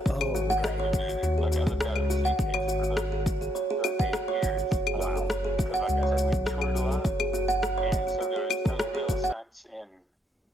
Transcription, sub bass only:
X:1
M:4/4
L:1/16
Q:1/4=103
K:F#dor
V:1 name="Sub bass" clef=bass
G,,,8 D,,3 C,,4- C,, | G,,,8 z6 G,,, z | F,,,8 C,,3 B,,,4- B,,, | F,,,8 z6 F,,, z |]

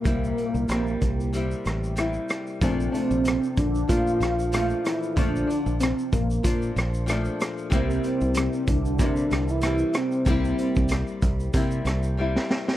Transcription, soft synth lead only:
X:1
M:4/4
L:1/16
Q:"Swing 16ths" 1/4=94
K:Bblyd
V:1 name="Soft synth lead"
B,12- B,2 z2 | C6 D2 F4 F2 E2 | D4 C2 B,4 z6 | C6 D4- D E3 C2- |
C6 z8 z2 |]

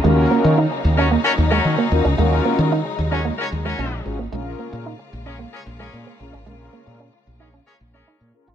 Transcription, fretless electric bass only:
X:1
M:4/4
L:1/16
Q:1/4=112
K:Ebm
V:1 name="Fretless electric bass" clef=bass
E,,2 z E,2 z E,,3 z E,,2 E, z E,, D,, | E,,2 z E,2 z E,,3 z E,,2 B,,,2 A,,,2 | B,,,2 z B,,2 z B,,,3 z B,,,2 B,, z B,,, A,,, | B,,,2 z B,,2 z B,,,3 z B,,,2 z B,, z A,,, |]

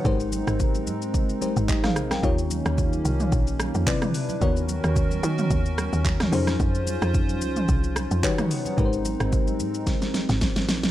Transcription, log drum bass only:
X:1
M:4/4
L:1/16
Q:"Swing 16ths" 1/4=110
K:Ab
V:1 name="Log drum bass" clef=bass
A,,,3 A,,,3 A,,2 A,,,3 A,,,3 B,,,2 | E,,3 E,,3 C,,2 B,,,3 F,, z4 | ^D,,3 D,,3 ^D,2 D,,3 D,,3 F,,2 | F,,3 F,,3 D,,2 C,,3 F,, z4 |
A,,,3 A,,,3 A,,2 A,,,3 A,,,3 B,,,2 |]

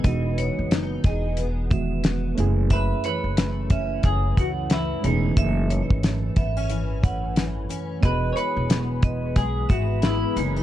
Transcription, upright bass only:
X:1
M:4/4
L:1/16
Q:"Swing 16ths" 1/4=90
K:E
V:1 name="Upright bass" clef=bass
E,,,3 F,,,3 E,,,8 F,,,2- | F,,,2 z F,,,4- F,,, F,,,2 C,,4 E,,,2 | F,,,3 G,,,3 G,,,8 z2 | E,,,2 z E,,,4- E,,, B,,,2 G,,,4 F,,,2 |]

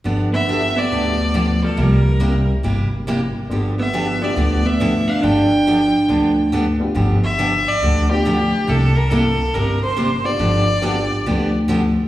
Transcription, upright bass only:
X:1
M:4/4
L:1/8
Q:"Swing" 1/4=139
K:Gmix
V:1 name="Upright bass" clef=bass
G,,,4 D,,4 | C,,4 G,,,4 | G,,,4 D,,4 | G,,,4 D,,4 |
G,,,4 D,,4 | C,,4 G,,,4 | G,,,4 D,,4 |]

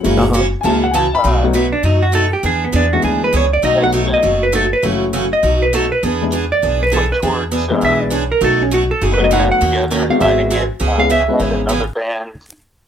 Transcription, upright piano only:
X:1
M:4/4
L:1/8
Q:"Swing" 1/4=201
K:B
V:1 name="Upright piano"
f2 z2 [g=a] f [ga] b | z [F,=A,B,DF] z6 | z3 [E,G,B,=DE]3 z2 | z [F,=A,B,DF]3 z4 |
[F,=A,CEF]3 z4 z | z [E,G,B,=DE] z6 | z3 [E,G,B,=DE]3 z2 | z4 z [F,=A,B,DF]3 |
z3 [G,B,=CEF]3 z2 | z [G,B,CEG] z [G,B,CEB]3 z2 |]
V:2 name="Upright piano"
[G,A,E] z3 [G,A,E] z3 | z8 | z8 | z8 |
z8 | z8 | z8 | z8 |
z8 | z8 |]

